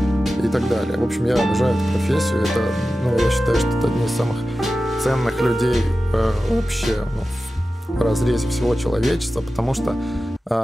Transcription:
0.00 0.22 C2 medium
0.00 1.32 D#3 soft
0.00 1.33 G3 soft
0.00 1.35 A#3 soft
0.00 1.34 D4 soft
0.00 0.97 G5 medium
0.25 1.32 E2 medium
0.25 0.96 A#4 soft
0.25 brush sweep soft
0.25 snare soft
0.25 hi-hat pedal soft
0.63 1.20 G4 soft
1.00 1.57 D#4 soft
1.34 3.14 F2 medium
1.34 3.53 D#3 soft
1.34 3.54 G3 soft
1.34 3.54 A3 soft
1.34 3.53 D4 soft
1.34 brush sweep soft
1.34 snare soft
1.39 2.07 A5 medium
2.13 2.47 C5 medium
2.44 brush sweep soft
2.44 snare soft
2.44 hi-hat pedal soft
2.49 3.13 D5 medium
3.08 3.18 B4 medium
3.18 3.51 B1 medium
3.18 3.55 C5 medium
3.18 snare soft
3.53 5.70 A#1 medium
3.53 7.87 F3 soft
3.53 7.94 A#3 soft
3.53 7.94 C4 soft
3.53 7.95 D4 medium
3.53 4.63 A#4 medium
3.53 brush sweep soft
3.53 snare soft
4.59 4.64 G4 medium
4.59 brush sweep soft
4.59 snare soft
4.59 hi-hat pedal soft
4.66 5.35 A4 medium
5.38 10.37 A#4 medium
5.73 7.16 F1 medium
5.73 brush sweep soft
5.73 snare soft
6.83 brush sweep soft
6.83 snare soft
6.83 hi-hat pedal medium
7.20 7.54 C2 medium
7.56 7.91 F2 medium
7.88 10.37 F3 soft
7.93 10.10 A#1 medium
7.93 10.37 C4 soft
7.93 brush sweep soft
8.00 9.77 D4 soft
9.03 brush sweep soft
9.03 snare soft
9.03 hi-hat pedal soft
9.76 10.37 A#3 soft
9.76 10.37 D4 soft
10.13 10.37 F2 medium
10.13 brush sweep soft

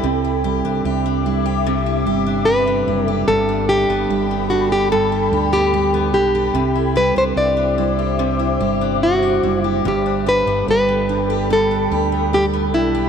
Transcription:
0.00 0.61 C2 medium
0.00 0.12 G2 medium
0.00 1.65 C3 medium
0.00 0.12 B3 medium
0.00 3.25 C4 medium
0.00 0.24 D4 medium
0.00 2.56 E4 medium
0.00 0.44 G4 medium
0.00 3.25 D6 medium
0.04 0.83 C3 medium
0.04 3.25 E5 medium
0.24 1.25 E4 medium
0.44 1.24 G3 medium
0.44 0.85 G4 medium
0.64 0.84 C2 medium
0.64 1.05 D4 medium
0.85 2.02 C2 medium
0.85 1.65 C3 medium
0.85 1.45 G4 medium
1.06 2.26 D4 medium
1.25 2.05 G3 medium
1.25 1.85 E4 medium
1.46 2.06 G4 medium
1.66 2.45 C3 medium
1.66 3.37 C3 medium
1.86 2.86 E4 medium
2.05 2.83 G1 medium
2.05 2.85 G3 medium
2.05 2.47 G4 medium
2.27 2.67 D4 medium
2.45 3.26 C3 medium
2.45 3.07 G4 medium
2.45 3.06 B4 medium
2.67 3.49 D4 medium
2.87 3.25 F#1 medium
2.87 3.26 G3 medium
2.87 3.37 E4 medium
3.06 3.69 G4 medium
3.06 3.27 A4 medium
3.28 3.85 G1 loud
3.28 4.91 G2 medium
3.28 4.08 G3 medium
3.28 3.69 A4 medium
3.28 6.51 A4 medium
3.28 6.52 G5 medium
3.28 6.52 B5 medium
3.49 4.50 D4 medium
3.68 4.49 D4 medium
3.68 4.47 G4 loud
3.68 4.10 G4 medium
3.88 4.08 G1 medium
3.88 4.30 B3 medium
4.09 5.28 G1 medium
4.09 4.90 G3 medium
4.09 4.72 G4 medium
4.31 5.51 B3 medium
4.50 5.12 D4 medium
4.50 5.31 D4 medium
4.50 4.72 F#4 medium
4.72 5.32 G4 medium
4.72 4.92 G4 medium
4.92 6.63 G2 medium
4.92 5.71 G3 medium
4.92 5.49 A4 medium
5.12 6.14 D4 medium
5.32 6.13 D2 medium
5.32 6.12 D4 soft
5.32 5.73 G4 medium
5.52 5.93 B3 medium
5.52 6.13 G4 medium
5.73 6.52 G3 medium
5.73 6.34 G4 medium
5.94 6.63 B3 medium
6.13 6.52 B1 medium
6.13 6.53 D4 soft
6.13 6.75 D4 medium
6.13 6.96 G4 medium
6.35 6.95 G4 medium
6.54 7.12 C2 medium
6.54 8.18 C3 medium
6.54 9.81 C3 medium
6.54 9.82 C5 medium
6.54 9.81 E5 medium
6.54 9.82 D6 medium
6.75 7.77 E4 medium
6.96 7.76 G3 soft
6.96 7.37 G4 medium
6.96 7.17 B4 medium
7.15 7.35 C2 medium
7.15 7.56 D4 medium
7.15 7.23 C5 medium
7.36 8.56 C2 loud
7.36 8.98 E4 medium
7.36 7.98 G4 medium
7.36 8.16 D5 medium
7.57 8.81 D4 medium
7.78 8.59 G3 medium
7.78 8.38 E4 medium
7.99 8.60 G4 medium
8.19 9.93 C3 medium
8.19 9.81 C4 soft
8.39 9.42 E4 medium
8.60 9.39 G1 medium
8.60 9.43 G3 medium
8.60 9.64 G4 medium
8.81 9.22 D4 medium
9.03 9.83 E4 medium
9.03 9.65 F#4 medium
9.23 10.06 D4 medium
9.43 9.82 F#1 medium
9.43 9.84 G3 soft
9.43 9.93 E4 medium
9.64 9.88 E4 medium
9.64 10.26 G4 medium
9.84 10.43 G1 medium
9.84 11.49 G2 medium
9.84 10.67 G3 medium
9.84 10.28 G4 medium
9.84 13.08 A4 medium
9.84 13.08 G5 medium
9.84 13.08 B5 medium
10.06 11.09 D4 medium
10.26 11.08 D4 soft
10.26 10.68 G4 medium
10.26 10.66 B4 loud
10.46 10.66 G1 medium
10.46 10.87 B3 medium
10.67 11.87 G1 loud
10.67 11.49 G3 medium
10.67 11.29 G4 medium
10.67 11.48 B4 medium
10.89 12.11 B3 soft
11.09 11.71 D4 medium
11.09 11.90 D4 soft
11.30 11.91 G4 medium
11.50 13.08 G2 medium
11.50 12.31 G3 medium
11.50 12.34 A4 medium
11.71 12.73 D4 medium
11.91 12.73 D2 medium
11.91 12.72 D4 soft
11.91 12.33 G4 medium
12.12 12.52 B3 medium
12.32 13.08 G3 medium
12.32 12.94 G4 medium
12.32 12.45 G4 medium
12.53 13.08 B3 medium
12.73 13.08 B1 medium
12.73 13.08 D4 medium
12.73 13.08 E4 medium
12.95 13.08 G4 medium

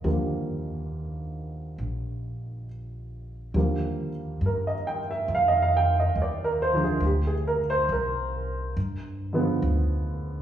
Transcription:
0.00 3.53 D3 soft
0.00 0.04 G3 soft
0.00 0.05 A#3 soft
0.00 3.57 C4 soft
0.00 2.66 G4 medium
0.00 2.66 A#4 soft
0.00 2.66 D#5 medium
0.04 1.75 D#2 medium
0.04 3.54 F3 soft
0.04 3.54 G3 soft
0.04 3.55 A#3 soft
1.78 3.51 A#1 medium
3.54 4.39 D#2 medium
3.54 4.08 D3 soft
3.54 4.09 F3 soft
3.54 4.09 G3 soft
3.54 4.09 A#3 soft
4.41 5.26 G2 medium
4.46 4.73 A#4 medium
4.67 4.98 D#5 medium
4.87 5.07 G5 medium
5.11 5.26 E5 medium
5.28 6.13 F2 medium
5.35 5.51 F5 medium
5.48 5.57 D#5 medium
5.62 5.89 F5 medium
5.77 5.96 G5 medium
6.00 6.14 D#5 medium
6.16 6.99 D#2 medium
6.22 6.47 D5 medium
6.44 6.73 A#4 medium
6.62 6.81 C5 medium
6.73 6.99 D3 soft
6.73 6.99 F3 soft
6.73 6.99 G#3 soft
6.73 7.00 D4 medium
6.84 6.99 G#4 medium
7.00 7.85 D2 medium
7.05 7.32 G4 medium
7.27 7.58 G#4 medium
7.47 7.67 A#4 medium
7.70 7.86 C5 medium
7.89 8.73 C2 medium
7.89 8.73 A#4 medium
8.77 9.59 G2 medium
9.33 10.41 D3 medium
9.33 10.42 F3 medium
9.33 10.42 G#3 medium
9.33 10.42 B3 medium
9.62 10.42 D2 medium

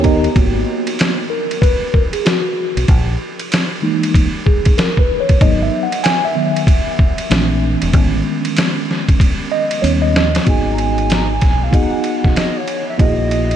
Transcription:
0.00 0.27 D#2 medium
0.00 0.27 B3 medium
0.00 0.27 D#4 medium
0.00 0.28 G4 medium
0.00 0.34 A#5 medium
0.04 0.28 A#4 medium
0.04 0.29 D#5 medium
0.04 kick medium
0.04 ride medium
0.24 ride soft
0.35 0.63 G#1 loud
0.35 1.26 A#3 medium
0.35 1.27 B3 soft
0.35 1.27 F#4 medium
0.35 kick loud
0.35 ride medium
0.87 ride medium
0.99 snare loud
0.99 hi-hat pedal medium
0.99 ride medium
1.30 1.60 A#4 medium
1.51 ride soft
1.62 1.91 B4 loud
1.62 kick loud
1.62 ride medium
1.94 2.03 A#4 medium
1.94 kick medium
2.13 2.26 G#4 medium
2.13 ride medium
2.25 2.85 F#4 medium
2.25 snare medium
2.25 hi-hat pedal soft
2.25 ride medium
2.77 2.87 B1 medium
2.77 ride medium
2.88 3.16 A#1 loud
2.88 kick loud
2.88 ride medium
3.39 ride medium
3.52 snare medium
3.52 hi-hat pedal medium
3.52 ride medium
3.82 4.28 E3 medium
3.82 4.28 G#3 medium
3.82 4.28 A#3 medium
3.82 4.29 D#4 medium
4.03 ride medium
4.14 kick loud
4.14 ride medium
4.46 4.79 G#4 medium
4.46 kick medium
4.65 kick medium
4.65 ride medium
4.78 5.00 A#4 medium
4.78 snare loud
4.78 hi-hat pedal soft
4.78 ride medium
4.97 5.21 B4 medium
4.97 kick medium
5.20 5.42 C#5 medium
5.29 kick medium
5.29 ride medium
5.41 5.68 G#1 loud
5.41 5.86 F#3 medium
5.41 5.86 B3 soft
5.41 5.87 D#4 medium
5.41 5.61 D#5 loud
5.41 kick loud
5.41 ride medium
5.63 5.82 E5 medium
5.83 6.05 F#5 medium
5.92 ride medium
6.04 6.24 G#5 loud
6.04 snare loud
6.04 hi-hat pedal medium
6.04 ride medium
6.25 7.79 E5 medium
6.35 6.64 D#3 medium
6.35 6.64 F#3 soft
6.35 6.64 B3 medium
6.56 ride medium
6.67 kick loud
6.67 ride medium
6.99 kick medium
7.18 ride medium
7.30 7.75 A#1 medium
7.30 7.90 E3 medium
7.30 7.91 A3 medium
7.30 7.91 C4 medium
7.30 7.91 D4 medium
7.30 snare loud
7.30 hi-hat pedal soft
7.30 ride medium
7.82 7.94 E1 medium
7.82 ride medium
7.93 8.21 A1 loud
7.93 9.79 D#3 soft
7.93 9.79 G#3 soft
7.93 9.79 B3 soft
7.93 9.80 C#4 medium
7.93 kick loud
7.93 ride medium
8.45 ride medium
8.57 snare loud
8.57 hi-hat pedal medium
8.57 ride medium
8.91 snare soft
9.09 kick medium
9.09 ride medium
9.20 kick loud
9.20 ride medium
9.52 9.81 D#5 loud
9.71 ride medium
9.82 10.37 D#2 medium
9.82 10.28 G3 medium
9.82 10.28 B3 medium
9.82 10.29 C#4 medium
9.82 9.91 C#5 medium
9.82 hi-hat pedal soft
9.82 ride medium
10.02 10.43 D#5 loud
10.16 snare medium
10.35 snare medium
10.35 ride medium
10.45 11.38 G#1 loud
10.45 11.32 B3 medium
10.45 11.32 D#4 medium
10.45 11.32 F#4 medium
10.45 11.33 G#4 medium
10.45 11.33 D#5 medium
10.45 kick loud
10.45 ride medium
10.49 10.73 G#5 loud
10.73 10.82 A#5 medium
10.78 11.14 G#5 medium
10.78 ride soft
10.98 ride soft
11.10 11.31 A#5 medium
11.10 snare loud
11.10 hi-hat pedal soft
11.10 ride medium
11.32 11.65 G#5 medium
11.41 11.69 B1 medium
11.41 kick medium
11.41 snare soft
11.41 ride medium
11.63 11.77 F5 medium
11.71 12.58 B3 medium
11.71 12.58 D#4 medium
11.71 12.59 F#4 medium
11.71 12.59 G#4 medium
11.71 12.59 D#5 medium
11.71 kick loud
11.71 ride medium
11.77 12.39 F#5 medium
12.04 ride medium
12.24 12.35 B1 medium
12.24 kick medium
12.24 snare soft
12.36 12.59 D#5 medium
12.36 snare medium
12.36 hi-hat pedal soft
12.36 ride medium
12.57 12.88 C#5 medium
12.68 ride medium
12.89 12.99 E5 medium
12.98 13.56 A#1 loud
12.98 13.56 A#3 medium
12.98 13.56 E4 medium
12.98 13.56 F#4 medium
12.98 13.56 G#4 medium
12.98 13.56 D#5 medium
12.98 kick loud
12.98 ride medium
13.31 ride medium
13.51 ride soft

